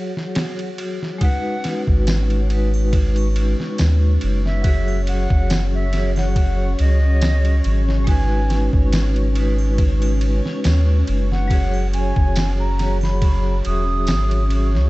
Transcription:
Already playing: vibraphone F#3 F#4 G#4 C#5, synth texture F#4
0.17 snare
0.35 snare, ride
0.59 ride
0.78 ride
1.03 snare
1.18 vibraphone G#3 D#4, string machine C#4 C#5, synth texture C#5, flute F#5, kick, ride
1.23 vibraphone F#4 B4
1.64 snare, ride
1.87 sub bass G#1, kick
2.07 snare, ride, tambourine
2.30 ride
2.47 vibraphone G#3 D#4 F#4, ride
2.53 vibraphone B4
2.74 triangle
2.93 kick, ride
3.16 ride, triangle
3.36 ride
3.60 snare
3.78 sub bass D#2, snare, ride, tambourine
4.21 sub bass F#1, ride
4.46 flute E5, snare
4.62 vibraphone F#3 F#4 G#4, kick, ride
4.67 vibraphone C#5
4.88 triangle
5.07 flute F#5, ride
5.30 sub bass F#1, kick
5.50 snare, ride, tambourine
5.74 flute E5
5.91 vibraphone F#3 F#4 G#4, snare, ride
5.97 vibraphone C#5
6.16 flute F#5, snare, triangle
6.36 kick, ride
6.79 sub bass C#2, flute D#5, ride
7.21 snare, ride, tambourine
7.45 ride
7.64 sub bass G#1, ride
7.88 snare
8.04 vibraphone G#3 D#4, flute G#5, kick, ride
8.09 vibraphone F#4 B4
8.50 snare, ride
8.73 sub bass G#1, kick
8.92 snare, ride, tambourine
9.16 ride
9.33 vibraphone G#3 D#4, ride
9.37 vibraphone F#4 B4
9.58 triangle
9.78 kick, ride
10.02 ride, triangle
10.21 ride
10.45 snare
10.64 sub bass D#2, snare, ride, tambourine
11.07 sub bass F#1, ride
11.32 flute F#5, snare
11.48 vibraphone F#3 F#4 G#4, kick, ride
11.54 vibraphone C#5
11.74 triangle
11.93 flute G#5, ride
12.16 sub bass F#1, kick
12.36 snare, ride, tambourine
12.59 flute A#5
12.78 vibraphone F#3 F#4 G#4 C#5, snare, ride
13.01 flute B5, snare, triangle
13.22 kick, ride
13.63 sub bass E1, vibraphone F#3 F#4 G#4, flute D#6, ride
13.68 vibraphone E5
14.07 sub bass G#1, snare, ride, tambourine
14.31 ride
14.50 ride
14.75 sub bass C#2, snare

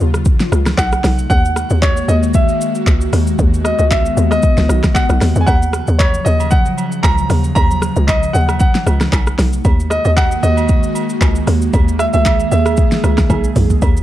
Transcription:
Already playing: analog synth pad C#3 F#3 F4
0.00 log drum bass D#2, shaker
0.14 cross-stick, shaker
0.25 kick, shaker
0.40 snare, shaker
0.52 log drum bass C#2, cross-stick, shaker
0.66 cross-stick, snare, shaker
0.78 log drum bass B1, analog synth pad C3 A3 D#4, grand piano F#5, kick, clap, shaker
0.92 cross-stick, shaker
1.04 log drum bass B1, cross-stick, snare, open hi-hat, shaker
1.19 shaker
1.30 log drum bass D#2, analog synth pad D#3 G#3 A#3 F#4, grand piano F#5, kick, shaker
1.45 shaker
1.56 cross-stick, shaker
1.70 log drum bass D#2, shaker
1.82 grand piano C#5, kick, clap, shaker
1.97 shaker
2.08 log drum bass D#2, grand piano D#5, shaker
2.23 shaker
2.34 grand piano E5, kick, shaker
2.49 shaker
2.61 shaker
2.75 shaker
2.87 log drum bass C#2, kick, clap, shaker
3.01 shaker
3.13 log drum bass D#2, cross-stick, open hi-hat, shaker
3.27 shaker
3.39 log drum bass D#2, analog synth pad B3, kick, shaker
3.54 shaker
3.65 grand piano D#5, cross-stick, shaker
3.79 log drum bass C#2, grand piano D#5, shaker
3.91 grand piano E5, kick, clap, shaker
4.06 shaker
4.17 log drum bass D#2, shaker
4.31 grand piano D#5, cross-stick, shaker
4.42 kick, shaker
4.57 log drum bass C#2, snare, shaker
4.69 log drum bass B1, cross-stick, shaker
4.84 kick, cross-stick, snare, shaker
4.95 grand piano F#5, kick, clap, shaker
5.09 log drum bass B1, cross-stick, shaker
5.21 log drum bass D#2, cross-stick, snare, open hi-hat, shaker
5.36 log drum bass E2, shaker
5.41 grand piano G#5
5.47 log drum bass D#2, analog synth pad C#3 F3 F#3, grand piano F#5, kick, high agogo, shaker
5.62 shaker
5.73 cross-stick, shaker
5.87 log drum bass D#2, shaker
5.99 grand piano C#5, kick, clap, high agogo, shaker
6.14 shaker
6.25 log drum bass D#2, grand piano D#5, shaker
6.40 high agogo, shaker
6.51 grand piano F#5, kick, shaker
6.66 shaker
6.78 high agogo, shaker
6.92 shaker
7.03 log drum bass C#2, grand piano A#5, kick, clap, high agogo, low woodblock, shaker
7.18 shaker
7.30 log drum bass D#2, cross-stick, open hi-hat, shaker
7.44 shaker
7.55 log drum bass D#2, grand piano A#5, kick, high agogo, shaker
7.71 shaker
7.82 cross-stick, shaker
7.96 log drum bass C#2, shaker
8.07 grand piano D#5, kick, clap, high agogo, shaker
8.23 shaker
8.33 log drum bass D#2, grand piano F#5, shaker
8.49 cross-stick, high agogo, shaker
8.60 grand piano F#5, kick, shaker
8.75 snare, shaker
8.86 log drum bass C#2, cross-stick, high agogo, shaker
9.01 cross-stick, snare, shaker
9.12 log drum bass B1, analog synth pad C3 A3 D#4, kick, clap, high agogo, low woodblock, shaker
9.27 cross-stick, shaker
9.39 log drum bass B1, cross-stick, snare, open hi-hat, shaker
9.53 shaker
9.65 log drum bass D#2, analog synth pad D#3 G#3 A#3 F#4, kick, high agogo, shaker
9.80 shaker
9.90 grand piano D#5, cross-stick, shaker
10.05 log drum bass D#2, grand piano D#5, shaker
10.17 grand piano F#5, kick, clap, high agogo, shaker
10.32 shaker
10.43 log drum bass D#2, grand piano D#5, shaker
10.57 high agogo, shaker
10.68 kick, shaker
10.83 shaker
10.95 high agogo, shaker
11.10 shaker
11.21 log drum bass C#2, kick, clap, high agogo, low woodblock, shaker
11.36 shaker
11.47 log drum bass D#2, cross-stick, open hi-hat, shaker
11.62 shaker
11.73 log drum bass D#2, analog synth pad G#4, kick, high agogo, shaker
11.88 shaker
11.99 grand piano E5, cross-stick, shaker
12.13 log drum bass C#2, grand piano E5, shaker
12.25 kick, clap, high agogo, shaker
12.40 shaker
12.52 log drum bass D#2, grand piano E5, shaker
12.66 cross-stick, high agogo, shaker
12.77 kick, shaker
12.92 snare, shaker
13.04 log drum bass C#2, cross-stick, high agogo, shaker
13.18 kick, cross-stick, snare, shaker
13.30 log drum bass B1, kick, high tom, high agogo, low woodblock, shaker
13.44 shaker
13.56 log drum bass B1, mid tom, open hi-hat, shaker
13.70 floor tom, shaker
13.82 log drum bass D#2, analog synth pad C#3 F#3 F4, kick, high agogo, shaker
13.97 shaker

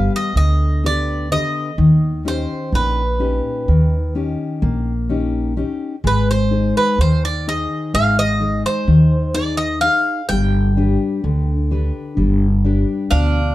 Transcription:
Already playing: steel-string acoustic guitar G3 B3 G4 B4, bouzouki F5
0.16 bouzouki D#5
0.36 upright bass D2, steel-string acoustic guitar D3, bouzouki D#5
0.84 steel-string acoustic guitar B3 G4 B4, bouzouki D5
1.31 steel-string acoustic guitar D3 G4 B4, bouzouki D#5
1.78 upright bass D#2, steel-string acoustic guitar D#3
2.25 steel-string acoustic guitar C#4 D#4 G4, bouzouki C5
2.72 upright bass A#1, steel-string acoustic guitar A#2, bouzouki B4
3.19 steel-string acoustic guitar C#4 D#4 G4
3.68 upright bass D#2, steel-string acoustic guitar D#3
4.15 steel-string acoustic guitar C#4 D#4 G4
4.62 upright bass A#1, steel-string acoustic guitar A#3
5.09 steel-string acoustic guitar C#4 D#4 G4
5.57 steel-string acoustic guitar C#4 D#4 G4
6.04 upright bass G#1, steel-string acoustic guitar G#3, bouzouki B4
6.31 bouzouki C5
6.51 steel-string acoustic guitar D#4 G#4 C5
6.77 bouzouki B4
6.98 upright bass D#2, steel-string acoustic guitar D#3, bouzouki C5
7.25 bouzouki D5
7.47 steel-string acoustic guitar D#4 G#4 C5, bouzouki D#5
7.94 upright bass G#1, steel-string acoustic guitar G#3, bouzouki F5
8.19 bouzouki D#5
8.40 steel-string acoustic guitar D#4 G#4 C5
8.66 bouzouki C5
8.87 upright bass D#2, steel-string acoustic guitar D#3
9.34 steel-string acoustic guitar D#4 G#4 C5, bouzouki D5
9.57 bouzouki D#5
9.81 steel-string acoustic guitar D#4 G#4 C5, bouzouki F5
10.29 upright bass G1, steel-string acoustic guitar G3, bouzouki G5
10.77 steel-string acoustic guitar D4 G4 B4
11.24 upright bass D2, steel-string acoustic guitar D3
11.71 steel-string acoustic guitar D4 G4 B4
12.17 upright bass G1, steel-string acoustic guitar G3
12.65 steel-string acoustic guitar D4 G4 B4
13.11 upright bass D2, steel-string acoustic guitar B2, bouzouki D4 F5

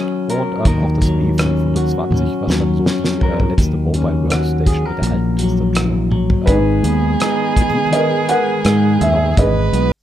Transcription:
Already playing: clean electric guitar D#3 F#3 C#4 F#4 A#4, felt piano F#4 A#4 C#5
0.30 clean electric guitar A#4, closed hi-hat
0.65 fingered electric bass D#2, clean electric guitar D#3 A#4, kick, closed hi-hat
1.02 clean electric guitar F#3, kick, closed hi-hat
1.38 clean electric guitar C#4, cross-stick, closed hi-hat
1.76 clean electric guitar F#4, closed hi-hat
2.11 fingered electric bass D#2, clean electric guitar C#4, high tom
2.47 fingered electric bass D#2, clean electric guitar F#3, snare
2.86 clean electric guitar C#4, snare
3.04 snare
3.21 clean electric guitar A#4, floor tom
3.40 floor tom
3.58 fingered electric bass D#2, clean electric guitar D#3, kick, closed hi-hat
3.94 clean electric guitar C#4, closed hi-hat
4.30 clean electric guitar F#4, cross-stick, closed hi-hat
4.66 clean electric guitar G#4, kick, closed hi-hat
4.86 clean electric guitar A#4
5.02 fingered electric bass A#1, clean electric guitar A#2, closed hi-hat
5.39 clean electric guitar F#3, closed hi-hat
5.74 clean electric guitar E3, cross-stick, closed hi-hat
6.11 clean electric guitar F#3, high tom
6.30 floor tom
6.46 fingered electric bass G#1, string section D#3 G#3 B3 G#4, felt piano D#4 B4, violin G#4, kick, closed hi-hat
6.83 fingered electric bass D#2, clean electric guitar B3, closed hi-hat
7.20 clean electric guitar B3 D#4, cross-stick, closed hi-hat
7.57 kick, closed hi-hat
7.92 felt piano A#4 B4 D#5, closed hi-hat
8.29 felt piano A#4 B4 F#5, closed hi-hat
8.65 fingered electric bass G#2, clean electric guitar G#3, cross-stick, closed hi-hat
9.01 fingered electric bass D#2, felt piano E5, closed hi-hat
9.36 fingered electric bass G#1, clean electric guitar G#2, string section E3 B3, felt piano G#4 B4 D#5, violin B4, kick, closed hi-hat
9.73 fingered electric bass B1, clean electric guitar B3, closed hi-hat

